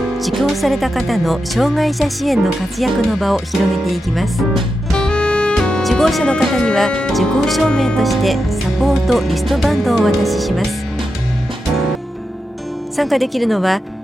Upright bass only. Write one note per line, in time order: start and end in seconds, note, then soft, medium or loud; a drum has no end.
0.00 0.79 G1 medium
0.84 0.98 C#2 medium
1.00 1.47 C2 medium
1.50 1.97 A#1 medium
2.01 2.99 G1 medium
3.03 4.00 D#2 medium
4.05 5.02 A#1 medium
5.06 5.55 D#2 medium
5.57 6.06 F#2 medium
6.07 6.57 E2 medium
6.57 6.90 D#2 medium
6.92 muted upright bass stroke soft
7.09 7.58 G#1 medium
7.59 8.08 A1 medium
8.10 8.59 G#1 medium
8.61 9.10 C2 medium
9.12 9.61 C#2 medium
9.62 10.12 F#2 medium
10.13 10.30 E2 medium
10.30 10.46 C#2 medium
10.47 10.63 B1 medium
10.64 11.13 C#2 medium
11.14 11.47 B1 medium
11.48 muted upright bass stroke soft
11.65 11.95 D#2 medium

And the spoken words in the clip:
受講された方の障害者支援の活躍の場を広げていきます。受講者の方には受講証明としてサポートリストバンドをお渡しします。参加できるのは